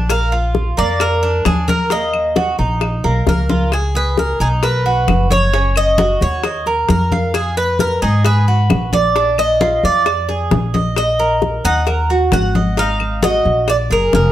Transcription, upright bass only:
0.00 0.71 A#1 medium
0.78 1.42 F2 medium
1.46 2.53 D#2 medium
2.59 3.01 A#1 medium
3.04 3.25 B1 medium
3.27 4.34 C#2 medium
4.40 5.04 B1 medium
5.08 6.15 F#1 medium
6.21 6.85 D#2 medium
6.89 7.96 F2 medium
8.02 8.66 G#2 medium
8.70 9.77 A#1 medium
9.83 10.47 F2 medium
10.51 11.58 A#1 medium
11.65 12.28 D#2 medium
12.32 13.39 G#1 medium
13.45 13.87 A#1 medium
13.91 14.12 F#1 medium
14.13 14.32 F1 medium

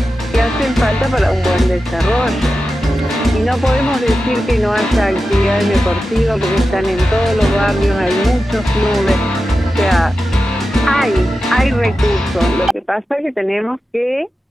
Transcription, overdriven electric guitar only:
0.19 muted overdriven electric guitar stroke medium
0.34 0.61 F2 medium
0.34 0.61 D#3 loud
0.34 0.61 A3 medium
0.34 0.61 D4 loud
0.62 muted overdriven electric guitar stroke soft
0.76 1.03 F2 medium
0.76 1.03 D#3 medium
0.76 1.02 A3 medium
0.76 1.02 D4 loud
1.03 muted overdriven electric guitar stroke soft
1.18 muted overdriven electric guitar stroke medium
1.44 1.57 F2 medium
1.44 1.58 D#3 medium
1.44 1.58 A3 medium
1.44 1.58 D4 loud
1.58 muted overdriven electric guitar stroke soft
1.86 muted overdriven electric guitar stroke medium
2.00 2.27 F2 medium
2.00 2.27 D#3 loud
2.00 2.26 A3 loud
2.00 2.26 D4 loud
2.27 muted overdriven electric guitar stroke soft
2.41 2.68 F2 medium
2.41 2.67 D#3 medium
2.41 2.68 A3 loud
2.41 2.67 D4 loud
2.68 muted overdriven electric guitar stroke medium
2.83 muted overdriven electric guitar stroke medium
3.09 3.23 F2 medium
3.09 3.23 D#3 medium
3.09 3.23 A3 medium
3.09 3.23 D4 medium
3.24 muted overdriven electric guitar stroke soft
3.51 muted overdriven electric guitar stroke medium
3.65 3.92 C3 loud
3.65 3.92 A#3 loud
3.65 3.92 E4 medium
3.65 3.92 A4 loud
3.93 muted overdriven electric guitar stroke medium
4.06 4.34 C3 loud
4.06 4.32 A#3 loud
4.06 4.32 E4 loud
4.06 4.32 A4 loud
4.33 muted overdriven electric guitar stroke medium
4.49 muted overdriven electric guitar stroke soft
4.76 4.89 C3 medium
4.76 4.89 A#3 medium
4.76 4.89 E4 medium
4.76 4.90 A4 medium
4.90 muted overdriven electric guitar stroke soft
5.16 muted overdriven electric guitar stroke medium
5.31 5.59 G2 medium
5.31 5.57 F3 loud
5.31 5.57 B3 medium
5.31 5.57 E4 loud
5.58 muted overdriven electric guitar stroke medium
5.73 6.00 G2 medium
5.73 6.01 F3 medium
5.73 6.00 B3 loud
5.73 6.00 E4 loud
6.01 muted overdriven electric guitar stroke medium
6.15 muted overdriven electric guitar stroke soft
6.41 6.56 G2 medium
6.41 6.56 F3 medium
6.41 6.57 B3 loud
6.41 6.57 E4 loud
6.57 muted overdriven electric guitar stroke medium
6.84 muted overdriven electric guitar stroke medium
6.98 7.25 F2 loud
6.98 7.25 D#3 medium
6.98 7.25 A3 loud
6.98 7.24 D4 loud
7.25 muted overdriven electric guitar stroke medium
7.40 7.67 F2 loud
7.40 7.66 D#3 loud
7.40 7.65 A3 loud
7.40 7.65 D4 loud
7.66 muted overdriven electric guitar stroke soft
7.81 muted overdriven electric guitar stroke soft
8.07 8.22 F2 medium
8.07 8.22 D#3 medium
8.07 8.22 A3 medium
8.07 8.23 D4 loud
8.23 muted overdriven electric guitar stroke medium
8.50 muted overdriven electric guitar stroke medium
8.65 8.92 C3 medium
8.65 8.92 A#3 medium
8.65 8.91 E4 loud
8.65 8.91 A4 loud
8.92 muted overdriven electric guitar stroke soft
9.07 9.34 C3 medium
9.07 9.34 A#3 loud
9.07 9.33 E4 loud
9.07 9.33 A4 loud
9.34 muted overdriven electric guitar stroke soft
9.49 muted overdriven electric guitar stroke medium
9.76 9.89 C3 medium
9.76 9.90 A#3 medium
9.76 9.91 E4 loud
9.76 9.90 A4 loud
9.91 muted overdriven electric guitar stroke soft
10.18 muted overdriven electric guitar stroke medium
10.33 10.59 C3 loud
10.33 10.59 A#3 loud
10.33 10.58 E4 loud
10.33 10.58 A4 loud
10.59 muted overdriven electric guitar stroke medium
10.73 11.00 C3 medium
10.73 11.01 A#3 loud
10.73 11.00 E4 medium
10.73 11.00 A4 loud
11.01 muted overdriven electric guitar stroke medium
11.15 muted overdriven electric guitar stroke medium
11.42 11.56 C3 medium
11.42 11.57 A#3 medium
11.42 11.57 E4 loud
11.42 11.57 A4 loud
11.57 muted overdriven electric guitar stroke medium
11.84 muted overdriven electric guitar stroke medium
11.99 12.26 C3 medium
11.99 12.25 A#3 medium
11.99 12.25 E4 loud
11.99 12.25 A4 loud
12.26 muted overdriven electric guitar stroke medium
12.40 12.67 C3 medium
12.40 12.66 A#3 medium
12.40 12.66 E4 loud
12.40 12.65 A4 medium
12.66 muted overdriven electric guitar stroke soft

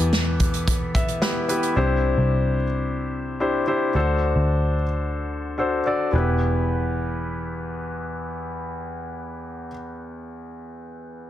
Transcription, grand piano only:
0.00 0.37 E3 medium
0.00 1.22 B3 medium
0.00 1.22 E4 medium
0.00 1.22 G4 medium
0.00 1.78 A4 medium
0.00 1.22 B4 medium
0.95 1.20 E5 medium
1.22 1.44 B3 medium
1.22 1.44 E4 medium
1.22 1.44 G4 medium
1.22 1.44 B4 medium
1.22 1.73 G5 medium
1.48 1.71 B3 medium
1.48 1.71 E4 medium
1.48 1.71 G4 medium
1.48 1.71 B4 medium
1.76 2.54 C3 medium
1.76 2.64 D4 medium
1.76 2.64 E4 medium
1.76 2.64 G4 medium
1.76 2.64 C5 medium
3.40 3.62 D4 medium
3.40 3.62 E4 medium
3.40 3.62 G4 medium
3.40 3.63 C5 medium
3.67 3.89 D4 medium
3.67 3.89 E4 medium
3.67 3.89 G4 medium
3.67 3.90 C5 medium
3.95 4.73 D3 medium
3.95 4.82 D4 medium
3.95 4.82 F#4 medium
3.95 4.83 A4 medium
3.95 4.83 C5 medium
5.58 5.80 D4 medium
5.58 5.80 F#4 medium
5.58 5.81 A4 medium
5.58 5.81 C5 medium
5.86 6.08 D4 medium
5.86 6.08 F#4 medium
5.86 6.08 A4 medium
5.86 6.08 D5 medium
6.11 9.69 E2 medium
6.11 9.67 B3 medium
6.11 9.68 E4 medium
6.11 9.69 G4 medium
6.15 9.71 B4 medium

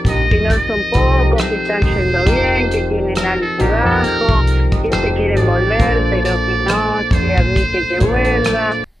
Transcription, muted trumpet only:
0.08 0.48 D#5 medium
0.52 1.29 D#5 medium
1.35 1.42 B4 medium
1.40 1.83 C5 medium
1.84 2.87 C5 medium
3.17 3.39 A#4 medium
3.41 3.63 A4 medium
3.61 3.85 G4 medium
3.86 4.69 A#4 medium
4.93 5.09 C5 medium
5.37 6.20 D5 medium
6.25 7.15 D5 loud
7.13 8.01 C5 medium
8.01 8.84 D5 medium

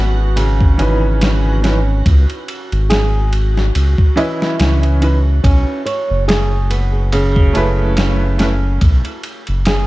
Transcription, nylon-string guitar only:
0.00 0.33 B3 medium
0.36 1.59 C#3 medium
1.64 2.04 C#4 medium
2.90 3.30 G#4 medium
4.17 4.55 E4 medium
4.59 5.40 C#4 medium
5.44 5.82 C#4 medium
5.86 6.24 C#5 medium
6.28 6.68 G#4 medium
6.70 7.09 B3 medium
7.13 8.36 C#3 loud
8.40 8.80 C#4 medium
9.66 9.86 G#4 medium

